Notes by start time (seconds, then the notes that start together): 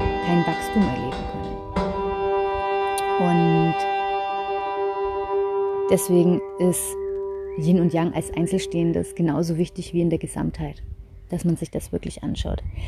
Already playing: G3 B3 D#4 G4
0.23 riq
0.52 riq
0.66 riq
0.81 riq
0.97 riq
1.12 riq
1.43 riq
1.76 G3 G4, riq
1.84 G3
1.94 G3
2.04 G3
2.13 G3
2.22 G3
2.32 G3
2.51 G3
2.61 G3
2.71 G3
2.80 G3
2.90 G3
2.99 G3
3.09 G3
3.18 G3
3.27 G3
3.36 G3
3.45 G3
3.54 G3
3.64 G3
3.72 G3
3.81 G3
3.90 G3
3.99 G3
4.10 G3
4.19 G3
4.29 G3
4.38 G3
4.48 G3
4.58 G3
4.66 G3
4.77 G3
4.85 G3
4.95 G3
5.05 G3
5.14 G3
5.23 G3
5.33 G3